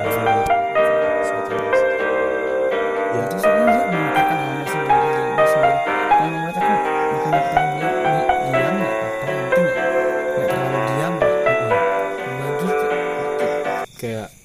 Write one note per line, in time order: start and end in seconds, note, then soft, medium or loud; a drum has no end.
0.00 0.46 C2 loud
0.00 0.98 C3 soft
0.00 0.73 G3 medium
0.00 3.65 A#4 medium
0.00 0.29 F5 medium
0.00 shaker medium
0.04 0.73 A#3 soft
0.04 0.73 D#4 medium
0.26 0.50 G5 medium
0.26 shaker soft
0.50 0.76 F5 medium
0.75 0.99 G2 medium
0.75 1.46 G3 medium
0.75 1.46 A#3 medium
0.75 1.46 D#4 medium
0.75 1.76 D#5 medium
0.75 shaker medium
1.01 1.46 G2 medium
1.01 1.96 G2 medium
1.01 shaker medium
1.26 shaker soft
1.50 1.95 G2 medium
1.50 1.94 G3 soft
1.50 1.95 A#3 soft
1.50 1.95 D#4 medium
1.50 shaker medium
1.73 2.66 C5 medium
1.73 shaker medium
1.98 2.67 C2 loud
1.98 2.93 C3 medium
1.98 2.68 G3 medium
1.98 2.68 A#3 soft
1.98 2.68 D#4 medium
1.98 shaker medium
2.23 shaker soft
2.47 shaker medium
2.71 2.93 G2 medium
2.71 3.40 G3 medium
2.71 3.40 A#3 medium
2.71 3.40 D#4 medium
2.71 shaker medium
2.95 3.90 G2 medium
2.95 3.40 G2 loud
2.95 shaker medium
3.20 shaker soft
3.43 3.88 G2 medium
3.43 3.89 G3 medium
3.43 3.89 A#3 medium
3.43 3.89 D#4 medium
3.43 3.69 D#5 medium
3.67 4.18 F5 loud
3.67 shaker medium
3.92 4.61 G#2 loud
3.92 4.87 G#2 medium
3.92 4.61 G3 medium
3.92 4.62 C4 medium
3.92 4.62 D#4 medium
3.92 7.53 A#4 medium
3.92 shaker medium
4.16 4.91 G5 medium
4.16 shaker soft
4.41 shaker medium
4.65 4.88 D#3 medium
4.65 5.35 G3 medium
4.65 5.35 C4 medium
4.65 5.35 D#4 medium
4.65 shaker medium
4.89 5.34 D#3 loud
4.89 5.84 D#3 medium
4.89 5.35 G#5 loud
4.89 shaker medium
5.13 shaker soft
5.38 5.83 D#3 medium
5.38 5.69 G3 medium
5.38 5.69 C4 medium
5.38 5.70 D#4 medium
5.38 5.61 D#5 medium
5.38 shaker medium
5.62 6.13 F5 loud
5.62 shaker medium
5.86 6.29 G#2 loud
5.86 6.81 G#2 soft
5.86 6.35 G3 soft
5.86 6.35 C4 medium
5.86 6.35 D#4 medium
5.86 shaker medium
6.11 7.36 G#5 loud
6.11 shaker soft
6.36 shaker medium
6.59 6.82 D#3 medium
6.59 7.29 G3 medium
6.59 7.29 C4 medium
6.59 7.29 D#4 medium
6.59 shaker medium
6.84 7.29 D#3 loud
6.84 7.79 D#3 medium
6.84 shaker medium
7.08 shaker soft
7.32 7.77 D#2 medium
7.32 7.77 G3 soft
7.32 7.77 C4 soft
7.32 7.78 D#4 medium
7.32 7.57 F5 medium
7.32 shaker soft
7.57 8.07 F#5 loud
7.57 shaker medium
7.80 8.50 D2 loud
7.80 8.75 D3 medium
7.80 8.50 F#3 medium
7.80 8.50 C4 medium
7.80 8.50 E4 medium
7.80 11.65 A4 medium
7.80 shaker medium
8.05 8.30 G5 medium
8.05 shaker soft
8.29 8.54 F#5 medium
8.53 8.76 A2 medium
8.53 9.23 F#3 medium
8.53 9.23 C4 medium
8.53 9.23 E4 medium
8.53 9.54 E5 medium
8.53 shaker medium
8.77 9.23 A2 loud
8.77 9.73 A2 soft
8.77 shaker medium
9.02 shaker soft
9.26 9.72 A2 medium
9.26 9.58 F#3 soft
9.26 9.58 C4 soft
9.26 9.58 E4 medium
9.26 shaker soft
9.50 10.45 C5 medium
9.50 shaker medium
9.75 10.44 D2 loud
9.75 10.70 D3 soft
9.75 10.24 F#3 medium
9.75 10.24 C4 soft
9.75 10.24 E4 medium
9.75 shaker medium
10.00 shaker soft
10.48 10.71 A2 medium
10.48 11.17 F#3 medium
10.48 11.17 C4 medium
10.48 11.17 E4 medium
10.48 shaker medium
10.71 11.67 A2 soft
10.71 11.17 A2 loud
10.71 shaker medium
10.96 shaker soft
11.20 11.66 D3 medium
11.20 11.65 F#3 medium
11.20 11.66 C4 medium
11.20 11.66 E4 medium
11.20 11.46 D5 medium
11.20 shaker medium
11.44 11.68 E5 medium
11.44 shaker medium
11.68 12.64 G2 soft
11.68 12.12 G2 loud
11.68 12.14 F3 soft
11.68 12.14 B3 soft
11.68 12.14 D4 medium
11.68 13.85 G4 medium
11.68 13.85 B4 medium
11.68 shaker medium
11.93 shaker soft
12.17 12.66 F3 soft
12.17 12.66 B3 soft
12.17 12.66 D4 medium
12.17 shaker medium
12.42 12.65 D3 medium
12.42 shaker medium
12.65 13.61 D3 medium
12.65 13.12 D3 loud
12.65 shaker medium
12.90 13.35 F3 medium
12.90 13.35 B3 medium
12.90 13.35 D4 medium
12.90 shaker soft
13.15 13.60 D3 medium
13.39 13.60 F3 medium
13.39 13.60 B3 medium
13.39 13.60 D4 medium
13.39 shaker medium
13.64 13.85 G2 medium
13.64 13.85 F3 medium
13.64 13.85 B3 soft
13.64 13.85 D4 medium
13.64 shaker medium